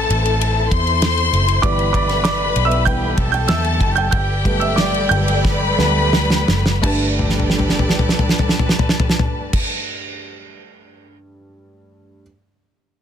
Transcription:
Already playing: E3 A3 C4 E4 A4 E5 A5 E6, downlifter
0.10 A1, ride
0.25 ride
0.41 ride
0.71 E2 C5 C6, kick, ride
0.87 ride
1.02 snare, ride
1.17 ride
1.33 F#1, ride
1.48 ride
1.62 G1 E3 G3 B3 G4 B4 D5 B5 D6, kick, ride
1.79 ride
1.93 D5 D6, kick, ride
2.09 snare, ride
2.24 D5 D6, snare, ride
2.56 B1, ride
2.65 E5 E6
2.71 ride
2.85 E3 G3 B3 G5 G6, kick, ride
3.18 B1 A4 A5, kick, ride
3.32 G5 G6, ride
3.48 E2 E5 E6, snare, ride
3.64 ride
3.81 F#1, kick, ride
3.96 G5 G6, ride
4.11 G1 G3 G4 A4 B4 D5 G5 G6, kick, ride
4.45 G3 A3 B3, kick, ride
4.60 E5 E6, ride
4.76 D5 D6, snare, ride
4.94 ride
5.09 G1 G5 G6, ride
5.28 ride
5.44 B4 B5, kick, snare
5.78 D2 G3 A3 B3, snare
6.13 snare
6.30 snare
6.48 F#1, snare
6.66 snare
6.82 G1 G2 G3 A3 D4 G4 A4 B4 D5 A5, kick, crash
7.19 floor tom
7.29 snare
7.40 floor tom
7.50 snare
7.59 floor tom
7.69 snare
7.79 floor tom
7.89 snare
7.99 floor tom
8.09 snare
8.19 floor tom
8.29 snare
8.39 floor tom
8.49 snare
8.59 floor tom
8.69 snare
8.79 floor tom
8.89 snare
9.00 floor tom
9.09 snare
9.19 floor tom
9.53 kick, crash

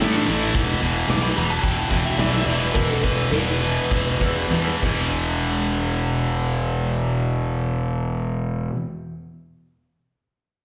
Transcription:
0.00 A2 E3 A3 E4, snare, closed hi-hat
0.15 D4
0.27 A1 A2 E3 A3 E4, closed hi-hat
0.53 E1 E2 B2 E3, kick, closed hi-hat
0.81 E1 E2 B2 E3, closed hi-hat
1.09 B1 E2 B2 E3 D6, snare, closed hi-hat
1.23 B5
1.35 E1 E2 B2 E3 A#5, closed hi-hat
1.50 A5
1.63 E1 E2 B2 E3 G5, kick, closed hi-hat
1.77 A5
1.90 E1 E2 B2 E3 G5, kick, closed hi-hat
2.05 E5
2.18 B1 E2 B2 E3 D5, snare, closed hi-hat
2.34 E5
2.46 E1 E2 B2 E3 D5, closed hi-hat
2.60 B4
2.74 E1 E2 B2 E3 A#4, kick, closed hi-hat
2.90 A4
3.03 E1 E2 B2 E3 B4, kick, closed hi-hat
3.19 snare
3.32 E1 E2 B2 E3 B4, snare, closed hi-hat
3.62 E2 B2 E3, closed hi-hat
3.90 E1 E2 B2 E3, kick, closed hi-hat
4.20 E2 B2 E3, kick, closed hi-hat
4.51 E2 B2 E3, snare
4.68 snare
4.81 E1 E2 B2, kick, crash
4.86 E3

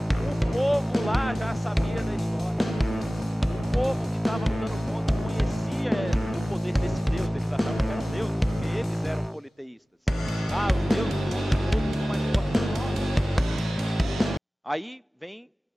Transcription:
0.10 A1, kick, open hi-hat
0.31 A1, open hi-hat
0.42 kick
0.52 A1, open hi-hat
0.72 A1, open hi-hat
0.93 A1, snare, open hi-hat
1.15 A2, kick, open hi-hat
1.35 A1, open hi-hat
1.56 A1, open hi-hat
1.77 A1, kick, open hi-hat
1.97 A1, open hi-hat
2.18 A1, open hi-hat
2.39 A1, open hi-hat
2.60 A1, snare, open hi-hat
2.81 A2, kick, open hi-hat
3.02 A1, open hi-hat
3.22 A1, open hi-hat
3.43 A1, kick, open hi-hat
3.64 A1, open hi-hat
3.74 kick
3.84 A1, open hi-hat
4.04 A1, open hi-hat
4.25 A1, snare, open hi-hat
4.46 A2, kick, open hi-hat
4.67 A1, open hi-hat
4.88 A1, open hi-hat
5.08 A1, kick, open hi-hat
5.29 A1, open hi-hat
5.40 kick
5.50 A1, open hi-hat
5.72 A1, open hi-hat
5.92 A1, snare, open hi-hat
6.13 A2, kick, open hi-hat
6.34 A1, open hi-hat
6.54 A1, open hi-hat
6.76 A1, kick, open hi-hat
6.96 A1, open hi-hat
7.07 kick
7.17 A1, open hi-hat
7.38 A1, open hi-hat
7.59 A1, snare, open hi-hat
7.80 A2, kick, open hi-hat
8.00 A1, open hi-hat
8.21 A1, open hi-hat
8.42 A1, kick, open hi-hat
8.62 A1, open hi-hat
8.83 A1, open hi-hat
9.05 A1, open hi-hat
10.08 A1, kick, crash
10.28 A1, ride
10.49 F#1, ride
10.70 G1, kick, ride
10.90 G1, snare, ride
11.11 G1, ride
11.31 G1, ride
11.52 G1, kick, ride
11.72 D2, kick, ride
11.93 D2, ride
12.14 D2, ride
12.34 G1, kick, ride
12.55 G1, snare, ride
12.75 G1, ride
12.96 G1, ride
13.17 G1, kick, ride
13.38 A1, kick, crash
13.58 A1, ride
13.78 A1, ride
14.00 G1, kick, crash
14.20 G1, snare

